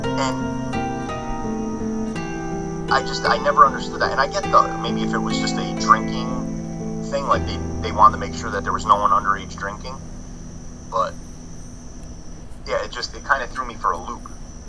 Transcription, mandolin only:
0.04 0.70 A#4 medium
0.73 1.05 G4 soft
1.09 2.11 D#4 soft
2.16 2.84 G4 medium
2.88 3.23 B4 medium
3.25 4.39 A4 medium
4.43 5.26 G4 medium
5.30 5.73 F#4 soft
5.77 6.23 E4 soft
7.31 12.11 G4 soft

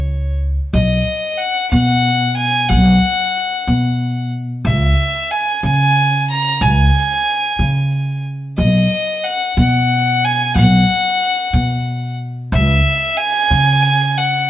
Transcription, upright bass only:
0.00 0.57 C#2 medium
0.73 1.01 B1 loud
1.72 2.71 B2 loud
2.70 2.97 B1 loud
3.67 4.66 B2 loud
4.65 4.92 C#2 loud
5.63 6.63 C#3 loud
6.61 6.88 C#2 loud
7.59 8.59 C#3 loud
8.58 8.85 B1 medium
9.57 10.57 B2 loud
10.55 10.82 B1 loud
11.53 12.54 B2 loud
12.52 12.80 C#2 loud
13.51 14.50 C#3 loud

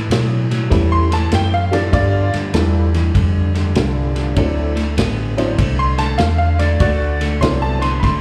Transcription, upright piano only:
0.92 1.12 C6 loud
1.13 1.33 A5 medium
1.35 1.54 G5 loud
1.54 1.73 F5 loud
1.73 1.92 D5 medium
1.93 2.31 F4 medium
1.93 2.33 D5 loud
5.79 5.99 C6 loud
5.99 6.19 A5 medium
6.18 6.37 F5 medium
6.38 6.59 F5 loud
6.59 6.79 D5 medium
6.81 7.18 F#4 medium
6.81 7.20 D5 loud
7.41 7.61 C6 medium
7.62 7.82 A5 medium
7.82 8.02 C6 medium
8.00 8.04 B5 medium
8.04 8.20 C6 medium

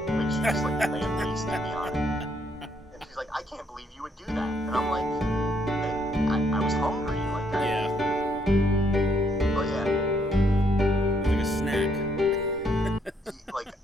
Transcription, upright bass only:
0.08 0.73 D2 medium
1.02 1.67 A1 medium
1.94 2.11 D2 medium
4.28 4.93 D2 medium
5.21 5.86 A1 medium
6.15 6.80 D2 loud
7.07 8.05 A1 medium
8.47 9.12 G1 medium
9.40 10.06 D2 medium
10.33 10.98 G1 medium
11.26 12.24 D2 medium
12.66 12.99 A1 medium

